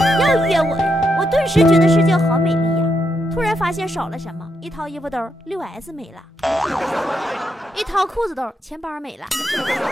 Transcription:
Already playing: E3 E5
0.01 G5
0.28 E5
0.79 G5
1.03 G5
1.56 E3 E4
1.61 E5
1.65 E5

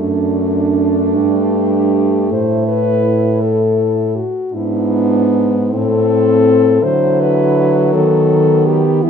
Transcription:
Already playing: F#2 A3 D4
1.16 G2 G4
2.31 A2 E4 C5
2.68 B4
3.41 A4
4.16 F#4
4.53 G#2 B3 D4 E4
5.72 A2 C4 A4
6.81 D3 F#3 E4 C5
7.20 B4
7.93 D#3 B3 A4
8.66 G4
9.03 E3 G3 E4

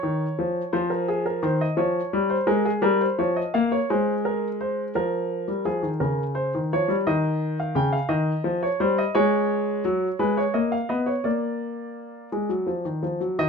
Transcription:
Already playing: C#5
0.03 D#3
0.39 F3
0.73 F3 C5
0.90 A#4
1.08 G#4
1.26 A#4
1.43 D#3 C5
1.61 D#5
1.77 F3 C#5
2.13 G3
2.30 C5
2.47 G#3 A#4
2.65 G#4
2.82 G3 A#4
3.01 C5
3.19 F3 C#5
3.36 D#5
3.54 A#3 F5
3.72 C#5
3.90 G#3 C5
4.25 A#4
4.61 C5
4.95 F3 A#4
5.48 G3
5.65 F3 G#4
5.83 D#3
6.00 C#3 A#4
6.35 C5
6.55 D#3
6.73 F3 C#5
6.88 G3
7.07 D#3 D#5
7.60 F5
7.75 C#3 G5
7.93 F5
8.09 D#3 D#5
8.44 F3
8.63 C#5
8.80 G3 C5
8.98 D#5
9.15 G#3 C#5
9.85 F#3
10.19 G#3 B4
10.37 C#5
10.54 A#3 D#5
10.72 F5
10.89 B3 D#5
11.06 C#5
11.24 A#3 D5
12.32 G#3
12.49 F#3
12.67 F3
12.85 D#3
13.03 F3
13.20 F#3
13.39 D#3 D#5

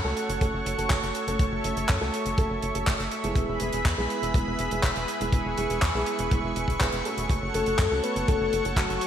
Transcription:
Already playing: A4 C#5 F#5 C#6
0.04 C#2 A3 C#4 F#4 A4
0.17 closed hi-hat
0.29 F#1, closed hi-hat
0.41 F#1 A3 C#4 F#4 A4, kick, closed hi-hat
0.54 F#1
0.66 F#1, closed hi-hat
0.78 F#1 A3 C#4 F#4 A4, closed hi-hat
0.90 F#1, kick, clap, closed hi-hat
1.03 F#1, closed hi-hat
1.15 closed hi-hat
1.27 F#1 A3 C#4 F#4 A4, closed hi-hat
1.39 F#1 E5, kick, closed hi-hat
1.52 F#1
1.64 F#1 A3 C#4 F#4 A4, closed hi-hat
1.77 F#1, closed hi-hat
1.89 F#2, kick, clap, closed hi-hat
2.01 C#2 A3 C#4 F#4 A4
2.14 closed hi-hat
2.26 F#1, closed hi-hat
2.38 F#1 A3 C#4 F#4 A4, kick, closed hi-hat
2.50 F#1
2.62 F#1, closed hi-hat
2.75 F#1 A3 C#4 F#4 A4, closed hi-hat
2.87 F#1, kick, clap, closed hi-hat
3.00 F#1, closed hi-hat
3.11 closed hi-hat
3.24 F#1 G#3 B3 E4 G#4, closed hi-hat
3.36 E1 G#4 B4 B5, kick, closed hi-hat
3.49 E1
3.60 E1 G#3 B3 E4 G#4, closed hi-hat
3.73 E1, closed hi-hat
3.85 E2, kick, clap, closed hi-hat
3.98 B1 G#3 B3 E4 G#4
4.10 closed hi-hat
4.22 E1, closed hi-hat
4.34 E1 G#3 B3 E4 G#4, kick, closed hi-hat
4.47 E1
4.59 E1, closed hi-hat
4.71 E1 G#3 B3 E4 G#4, closed hi-hat
4.83 E1, kick, clap, closed hi-hat
4.96 E1, closed hi-hat
5.08 closed hi-hat
5.21 E1 G#3 B3 E4 G#4, closed hi-hat
5.33 E1 C#6, kick, closed hi-hat
5.45 E1
5.58 E1 G#3 B3 E4 G#4, closed hi-hat
5.70 E1, closed hi-hat
5.81 E2, kick, clap, closed hi-hat
5.94 B1 G#3 B3 E4 G#4
6.06 closed hi-hat
6.19 E1, closed hi-hat
6.31 E1 G#3 B3 E4 G#4, kick, closed hi-hat
6.44 E1
6.56 E1, closed hi-hat
6.68 E1, kick, closed hi-hat
6.81 E1 G#3 B3 E4 B4, kick, clap, closed hi-hat
6.92 E1, closed hi-hat
7.05 A3 C#4 F#4 A4, closed hi-hat
7.17 E1, closed hi-hat
7.29 F#1 A4 C#5 F#5, kick, closed hi-hat
7.42 F#1
7.54 F#1 A3 C#4 F#4 A4, closed hi-hat
7.66 F#1, closed hi-hat
7.78 F#2, kick, clap, closed hi-hat
7.91 C#2 A3 C#4 F#4 A4
8.03 B4, closed hi-hat
8.16 F#1, closed hi-hat
8.28 F#1 A3 C#4 F#4 A4, kick, closed hi-hat
8.41 F#1
8.53 F#1, closed hi-hat
8.65 F#1 A3 C#4 F#4 A4, closed hi-hat
8.76 F#1 F#4, kick, clap, closed hi-hat
8.90 F#1, closed hi-hat
9.01 closed hi-hat

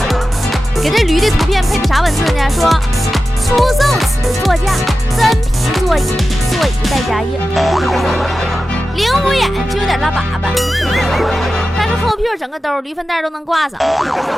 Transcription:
0.10 B4, kick, closed hi-hat
0.21 closed hi-hat
0.32 G1, open hi-hat
0.43 D3 A3 B3 G4, closed hi-hat
0.54 D3 A3 B3 G4, kick, clap, closed hi-hat
0.65 closed hi-hat
0.76 D2 A4, open hi-hat
0.86 D3 A3 B3 G4, closed hi-hat
0.97 D3 A3 B3 G4, kick, closed hi-hat
1.08 D3 A3 B3 G4, closed hi-hat
1.19 G1, open hi-hat
1.30 D3 A3 B3 G4, closed hi-hat
1.41 D3 A3 B3 G4, kick, clap, closed hi-hat
1.52 closed hi-hat
1.63 G1, open hi-hat
1.73 D3 A3 B3 G4, closed hi-hat
1.84 kick, closed hi-hat
1.95 closed hi-hat
2.06 G1, open hi-hat
2.17 D3 A3 B3 G4, closed hi-hat
2.28 D3 A3 B3 G4 B4, kick, clap, closed hi-hat
2.39 closed hi-hat
2.50 D2, open hi-hat
2.60 D3 A3 B3 G4, closed hi-hat
2.71 D3 A3 B3 G4, kick, closed hi-hat
2.82 D3 A3 B3 G4, clap, closed hi-hat
2.93 G1, open hi-hat
3.04 D3 A3 B3 G4, closed hi-hat
3.15 D3 A3 B3 G4, kick, clap, closed hi-hat
3.26 closed hi-hat
3.37 G1, open hi-hat
3.47 D3 A3 B3 G4, closed hi-hat
3.58 D5, kick, closed hi-hat
3.69 closed hi-hat
3.80 B1, open hi-hat
3.91 D3 A3 B3 F#4, closed hi-hat
4.02 D3 A3 B3 F#4, kick, clap, closed hi-hat
4.13 closed hi-hat
4.23 F#1 B4, open hi-hat
4.34 D3 A3 B3 F#4, closed hi-hat
4.45 D3 A3 B3 F#4, kick, closed hi-hat
4.56 D3 A3 B3 F#4, closed hi-hat
4.67 B1, open hi-hat
4.78 D3 A3 B3 F#4, closed hi-hat
4.89 D3 A3 B3 F#4, kick, clap, closed hi-hat
5.00 closed hi-hat
5.10 B1, open hi-hat
5.21 D3 A3 B3 F#4, closed hi-hat
5.32 kick, closed hi-hat
5.43 closed hi-hat
5.54 B1, open hi-hat
5.65 D3 A3 B3 F#4, closed hi-hat
5.76 D3 A3 B3 F#4, kick, clap, closed hi-hat
5.87 closed hi-hat
5.97 F#1, open hi-hat
6.08 D3 A3 B3 F#4, closed hi-hat
6.19 D3 A3 B3 F#4, kick, snare, closed hi-hat
6.30 D3 A3 B3 F#4, snare, closed hi-hat
6.41 B1, open hi-hat
6.52 D3 A3 B3 F#4, snare, closed hi-hat
6.63 D3 A3 B3 F#4, kick, snare, clap, closed hi-hat
6.73 closed hi-hat
6.84 B1, snare, open hi-hat
6.95 D3 A3 B3 F#4, snare, closed hi-hat
7.06 E1 G4
7.39 E3 G3 B3 G4
7.50 E3 G3 B3 G4
7.71 F#4
7.82 E3 G3 B3 G4
7.93 E3 G3 B3 G4
8.04 E3 G3 B3 G4
8.26 E3 G3 B3 G4
8.36 E3 G3 B3 G4
8.69 E3 G3 B3 G4
9.13 E3 G3 B3 G4
9.23 E3 G3 B3 G4
9.56 E3 G3 B3 G4
9.67 E3 G3 B3 G4
9.78 E3 G3 B3 G4
9.99 E3 G3 B3 G4
10.10 E3 G3 B3 G4
10.43 E3 G3 B3 G4
10.54 B4
10.87 E3 G3 B3 G4
10.98 E3 G3 B3 G4
11.19 A4
11.30 E3 G3 B3 G4
11.41 E3 G3 B3 G4
11.52 E3 G3 B3 G4
11.74 E3 G3 B3 G4
11.84 E3 G3 B3 G4

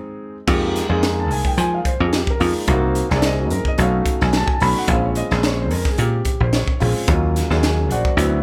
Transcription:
Already playing: G#3 C4 D#4 G#4
0.47 F2 G#3 A#3 D#4 G4, kick, crash
0.76 snare, closed hi-hat
0.89 F2 G#3 A#3 D#4 G#4
1.03 snare, closed hi-hat
1.20 A5
1.30 C2 G#5, open hi-hat
1.45 G5, muted slap bass stroke, kick
1.58 F3 G#5, closed hi-hat
1.74 F5
1.85 C5, kick, closed hi-hat
2.00 F2 G#4
2.13 G4, snare, closed hi-hat
2.27 A#4, muted slap bass stroke, kick
2.40 F2 G#3 A#3 D#4 F4, open hi-hat
2.67 C2 A#3 C4 D#4 F#4, kick, closed hi-hat
2.95 closed hi-hat
3.09 C2 A#3 C4 D#4 G#4 D5, snare
3.22 D#5, snare, closed hi-hat
3.40 F#4
3.50 F#2 A#4, closed hi-hat
3.65 D#5, muted slap bass stroke, kick
3.78 B1 A3 C#4 D#4 F#4 F5, closed hi-hat
4.06 kick, closed hi-hat
4.21 B1 G#5, snare
4.33 snare, closed hi-hat
4.37 A5
4.46 G#5, muted slap bass stroke, kick
4.54 A5
4.60 B1 A3 C#4 D#4 F#4 B5, open hi-hat
4.78 F#5
4.88 A#1 G#3 C4 C#4 F4 F5, kick, closed hi-hat
5.05 C#5
5.15 D#5, closed hi-hat
5.30 A#1 G#3 C4 C#4 G#4 C5, snare
5.43 C#5, snare, closed hi-hat
5.62 C5
5.71 F2 A#4, open hi-hat
5.85 G#4, muted slap bass stroke, kick, snare
5.98 A#2 G4, closed hi-hat
6.25 kick, closed hi-hat
6.40 A#1 C5
6.53 C#5, snare, closed hi-hat
6.67 muted slap bass stroke, kick
6.80 A#1 G#3 C4 C#4 F4, open hi-hat
7.08 D#2 F#3 A#3 C#4 F4, kick, closed hi-hat
7.36 snare, closed hi-hat
7.50 D#2 F#3 A#3 C#4 G#4, snare
7.63 G#4 G#5, snare, closed hi-hat
7.91 A#1 F#4 C5 D5 F#5, closed hi-hat
8.05 muted slap bass stroke, kick
8.17 D2 F#3 B3 C4 E4, closed hi-hat

